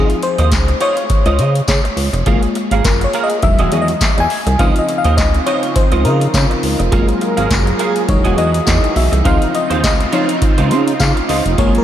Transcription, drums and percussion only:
0.10 closed hi-hat
0.23 closed hi-hat
0.38 closed hi-hat
0.52 kick, snare, clap, closed hi-hat, tambourine
0.68 closed hi-hat
0.81 closed hi-hat
0.97 closed hi-hat
1.10 kick, closed hi-hat
1.26 closed hi-hat
1.39 closed hi-hat
1.55 closed hi-hat
1.68 kick, snare, clap, closed hi-hat, tambourine
1.85 closed hi-hat
1.97 open hi-hat
2.14 closed hi-hat
2.26 kick, closed hi-hat
2.43 closed hi-hat
2.55 closed hi-hat
2.71 closed hi-hat
2.85 kick, snare, clap, closed hi-hat, tambourine
3.01 closed hi-hat
3.13 closed hi-hat
3.30 closed hi-hat
3.42 kick, closed hi-hat
3.59 closed hi-hat
3.72 closed hi-hat
3.88 closed hi-hat
4.01 kick, snare, clap, closed hi-hat, tambourine
4.18 closed hi-hat
4.30 open hi-hat
4.47 closed hi-hat
4.59 kick, closed hi-hat
4.76 closed hi-hat
4.89 closed hi-hat
5.04 closed hi-hat
5.18 kick, snare, clap, closed hi-hat, tambourine
5.34 closed hi-hat
5.47 closed hi-hat
5.63 closed hi-hat
5.76 kick, closed hi-hat
5.92 closed hi-hat
6.05 closed hi-hat
6.21 closed hi-hat
6.34 kick, snare, clap, closed hi-hat, tambourine
6.51 closed hi-hat
6.63 open hi-hat
6.80 closed hi-hat
6.92 kick, closed hi-hat
7.09 closed hi-hat
7.21 closed hi-hat
7.37 closed hi-hat
7.51 kick, snare, clap, closed hi-hat, tambourine
7.67 closed hi-hat
7.79 closed hi-hat
7.96 closed hi-hat
8.09 kick, closed hi-hat
8.25 closed hi-hat
8.38 closed hi-hat
8.54 closed hi-hat
8.67 kick, snare, clap, closed hi-hat, tambourine
8.84 closed hi-hat
8.96 open hi-hat
9.13 closed hi-hat
9.25 kick, closed hi-hat
9.42 closed hi-hat
9.55 closed hi-hat
9.71 closed hi-hat
9.84 kick, snare, clap, closed hi-hat, tambourine
10.00 closed hi-hat
10.13 closed hi-hat
10.29 closed hi-hat
10.42 kick, closed hi-hat
10.58 closed hi-hat
10.71 closed hi-hat
10.88 closed hi-hat
11.00 kick, snare, clap, closed hi-hat, tambourine
11.17 closed hi-hat
11.29 open hi-hat
11.46 closed hi-hat
11.58 kick, closed hi-hat
11.75 closed hi-hat

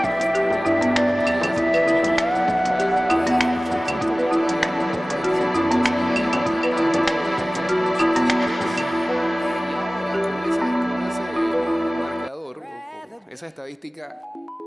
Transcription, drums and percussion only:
0.04 kick, muted conga, shaker
0.20 closed hi-hat, muted conga, shaker
0.35 closed hi-hat, shaker
0.50 low conga, shaker
0.66 shaker
0.82 closed hi-hat, shaker
0.96 finger snap, closed hi-hat, shaker
1.12 high conga
1.27 claves, shaker
1.41 closed hi-hat, low conga, claves, shaker
1.57 kick, closed hi-hat, shaker
1.74 claves, shaker
1.86 high conga, shaker
2.03 closed hi-hat, low conga, shaker
2.18 finger snap, closed hi-hat, shaker
2.35 shaker
2.48 kick, muted conga, shaker
2.65 closed hi-hat, muted conga, shaker
2.80 closed hi-hat, shaker
2.96 shaker
3.10 muted conga, claves, shaker
3.26 closed hi-hat, high conga, shaker
3.41 finger snap, closed hi-hat, shaker
3.57 kick
3.71 high conga, low conga, shaker
3.88 closed hi-hat, high conga, claves, shaker
4.01 kick, closed hi-hat, shaker
4.19 shaker
4.33 shaker
4.49 closed hi-hat, shaker
4.63 finger snap, closed hi-hat, shaker
4.80 shaker
4.93 kick, muted conga, shaker
5.10 closed hi-hat, muted conga, shaker
5.24 closed hi-hat, shaker
5.40 low conga, shaker
5.55 shaker
5.71 closed hi-hat, shaker
5.86 finger snap, closed hi-hat, shaker
6.02 high conga
6.16 claves, shaker
6.33 closed hi-hat, low conga, claves, shaker
6.46 kick, closed hi-hat, shaker
6.63 claves, shaker
6.77 high conga, shaker
6.94 closed hi-hat, low conga, shaker
7.07 finger snap, closed hi-hat, shaker
7.24 shaker
7.38 kick, muted conga, shaker
7.55 closed hi-hat, muted conga, shaker
7.69 closed hi-hat, shaker
7.86 shaker
7.99 muted conga, claves, shaker
8.16 closed hi-hat, high conga, shaker
8.30 finger snap, closed hi-hat, shaker
8.46 kick, shaker
8.60 high conga, low conga, shaker
8.77 closed hi-hat, high conga, claves, shaker
9.08 shaker
9.22 shaker
9.39 shaker
9.70 shaker
9.83 shaker
10.31 shaker
10.45 shaker
11.06 claves, shaker
11.23 claves, shaker
11.98 shaker

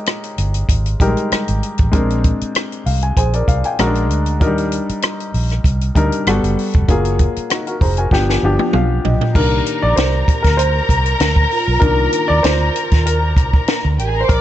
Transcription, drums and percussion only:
0.06 cross-stick, closed hi-hat
0.24 closed hi-hat
0.38 closed hi-hat
0.54 closed hi-hat
0.69 kick, closed hi-hat
0.86 closed hi-hat
1.00 kick, closed hi-hat
1.17 closed hi-hat
1.32 cross-stick, closed hi-hat
1.48 closed hi-hat
1.63 closed hi-hat
1.78 kick, closed hi-hat
1.93 kick, closed hi-hat
2.10 closed hi-hat
2.24 kick, closed hi-hat
2.41 closed hi-hat
2.55 cross-stick, closed hi-hat
2.72 closed hi-hat
2.86 open hi-hat
3.02 closed hi-hat
3.17 kick, closed hi-hat
3.33 closed hi-hat
3.48 kick, closed hi-hat
3.64 closed hi-hat
3.79 cross-stick, closed hi-hat
3.95 closed hi-hat
4.10 closed hi-hat
4.26 closed hi-hat
4.41 kick, closed hi-hat
4.58 closed hi-hat
4.72 closed hi-hat
4.89 closed hi-hat
5.02 cross-stick, closed hi-hat
5.20 closed hi-hat
5.34 open hi-hat
5.50 cross-stick, closed hi-hat
5.64 kick, closed hi-hat
5.81 closed hi-hat
5.96 kick, closed hi-hat
6.12 closed hi-hat
6.27 cross-stick, closed hi-hat
6.44 closed hi-hat
6.59 open hi-hat
6.74 kick, closed hi-hat
6.88 kick, closed hi-hat
7.05 closed hi-hat
7.19 kick, closed hi-hat
7.36 closed hi-hat
7.50 cross-stick, closed hi-hat
7.67 closed hi-hat
7.81 kick, open hi-hat
7.97 closed hi-hat
8.11 kick, snare
8.30 snare
8.59 high tom
8.73 mid tom
9.05 floor tom
9.21 floor tom
9.35 kick, crash
9.66 closed hi-hat
9.97 snare, closed hi-hat
10.28 kick, closed hi-hat
10.44 kick, snare, closed hi-hat
10.59 closed hi-hat
10.89 kick, closed hi-hat
11.06 closed hi-hat
11.20 snare, closed hi-hat
11.36 kick
11.51 open hi-hat
11.82 kick, closed hi-hat
12.13 closed hi-hat
12.44 snare, closed hi-hat
12.76 closed hi-hat
12.91 kick, snare, closed hi-hat
13.06 closed hi-hat
13.37 kick, closed hi-hat
13.53 kick
13.68 snare, closed hi-hat
13.99 closed hi-hat
14.29 kick, closed hi-hat

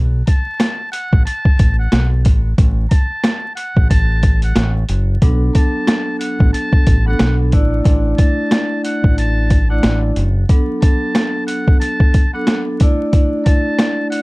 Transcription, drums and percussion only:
0.27 kick, closed hi-hat
0.60 snare, closed hi-hat
0.93 closed hi-hat
1.13 kick
1.27 closed hi-hat
1.45 kick
1.59 kick, closed hi-hat
1.92 snare, closed hi-hat
2.25 kick, closed hi-hat
2.58 kick, closed hi-hat
2.91 kick, closed hi-hat
3.24 snare, closed hi-hat
3.57 closed hi-hat
3.76 kick
3.91 kick, closed hi-hat
4.23 kick, closed hi-hat
4.42 closed hi-hat
4.56 snare, closed hi-hat
4.89 closed hi-hat
5.22 kick, closed hi-hat
5.55 kick, closed hi-hat
5.87 snare, closed hi-hat
6.21 closed hi-hat
6.40 kick
6.54 closed hi-hat
6.73 kick
6.87 kick, closed hi-hat
7.19 snare, closed hi-hat
7.52 kick, closed hi-hat
7.85 kick, closed hi-hat
8.18 kick, closed hi-hat
8.51 snare, closed hi-hat
8.84 closed hi-hat
9.04 kick
9.18 closed hi-hat
9.50 kick, closed hi-hat
9.83 snare, closed hi-hat
10.16 closed hi-hat
10.49 kick, closed hi-hat
10.82 kick, closed hi-hat
11.15 snare, closed hi-hat
11.48 closed hi-hat
11.68 kick
11.82 closed hi-hat
12.00 kick
12.14 kick, closed hi-hat
12.47 snare, closed hi-hat
12.80 kick, closed hi-hat
13.13 kick, closed hi-hat
13.46 kick, closed hi-hat
13.79 snare, closed hi-hat
14.12 closed hi-hat

